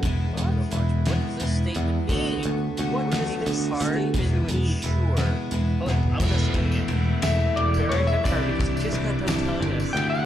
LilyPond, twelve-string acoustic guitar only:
\new Staff \with { instrumentName = "Twelve-string acoustic guitar" } { \time 6/8 \key d \lydian \tempo 4. = 58 <e, b, e gis b e'>8 <e gis b e'>8 <e gis b e'>8 <e, b, e gis b e'>8 <e gis b e'>8 <e gis b e'>8 | <d a b fis'>8 <a b fis'>8 <d a b fis'>8 <d a b fis'>8 <d a b fis'>8 <a b fis'>8 | <e, b, e gis b e'>8 <e gis b e'>8 <e gis b e'>8 <e, b, e gis b e'>8 <e gis b e'>8 <e gis b e'>8 | <e, b, e a b e'>4 <e a b e'>8 <e, b, e a b e'>4 <e a b e'>8 |
<c e g d' e'>4 <e g d' e'>8 <c e g d' e'>4 <g d' e'>8 | }